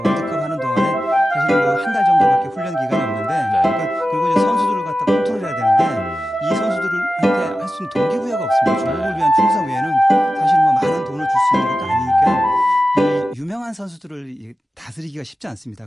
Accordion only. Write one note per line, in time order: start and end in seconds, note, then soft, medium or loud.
0.04 0.21 D5 medium
0.22 0.39 E5 medium
0.41 0.49 E5 medium
0.59 0.75 C5 medium
0.76 0.95 C5 medium
0.94 1.11 E5 medium
1.12 1.31 G5 loud
1.31 1.65 F5 loud
1.66 1.74 F5 medium
1.84 2.34 G5 medium
2.57 2.73 E5 loud
2.75 2.83 G5 medium
2.92 3.25 E5 medium
3.28 3.62 G5 medium
3.64 3.98 E5 medium
4.00 5.04 B4 medium
5.43 5.60 E5 medium
5.62 5.80 G5 medium
5.79 5.87 E5 medium
5.96 6.30 E5 medium
6.34 6.67 E5 loud
6.69 7.37 F5 medium
7.42 7.50 E5 medium
7.60 7.93 D5 medium
8.31 8.49 E5 medium
8.50 8.68 G5 medium
8.68 8.76 E5 medium
8.86 8.94 E5 medium
9.03 9.11 G5 medium
9.21 9.54 A5 loud
9.57 9.73 A5 medium
9.75 10.78 G5 medium
11.18 11.37 G5 medium
11.36 11.52 B5 loud
11.53 11.91 C6 medium
11.89 11.97 A5 medium
12.07 12.24 G5 medium
12.25 12.44 A5 medium
12.44 13.11 B5 medium